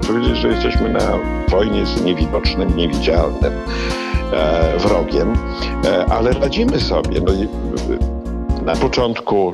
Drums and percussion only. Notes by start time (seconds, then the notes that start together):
0.02 snare, closed hi-hat, tambourine
0.27 kick, closed hi-hat
0.51 closed hi-hat
0.75 kick, closed hi-hat
0.99 snare, closed hi-hat, tambourine
1.24 open hi-hat
1.48 kick, closed hi-hat
1.72 closed hi-hat
1.84 closed hi-hat
1.96 snare, closed hi-hat, tambourine
2.21 kick, closed hi-hat
2.33 closed hi-hat
2.44 kick, closed hi-hat
2.69 kick, closed hi-hat
2.93 snare, closed hi-hat, tambourine
3.17 kick, open hi-hat
3.42 kick, closed hi-hat
3.66 closed hi-hat
3.90 snare, closed hi-hat, tambourine
4.14 kick, closed hi-hat
4.26 closed hi-hat
4.38 closed hi-hat
4.62 kick, closed hi-hat
4.86 snare, closed hi-hat, tambourine
5.11 open hi-hat
5.35 kick, closed hi-hat
5.59 closed hi-hat
5.71 closed hi-hat
5.83 snare, closed hi-hat, tambourine
6.07 kick, closed hi-hat
6.32 kick, high tom
6.44 high tom
6.68 mid tom
6.80 mid tom
7.04 floor tom
7.16 floor tom
7.28 kick, crash
7.52 closed hi-hat
7.64 closed hi-hat
7.76 snare, closed hi-hat
8.01 kick, closed hi-hat
8.25 closed hi-hat
8.49 kick, closed hi-hat
8.74 snare, closed hi-hat
8.98 open hi-hat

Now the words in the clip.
powiedzieć, że jesteśmy na wojnie z niewidocznym, niewidzialnym e, wrogiem, e, ale radzimy sobie. No, na początku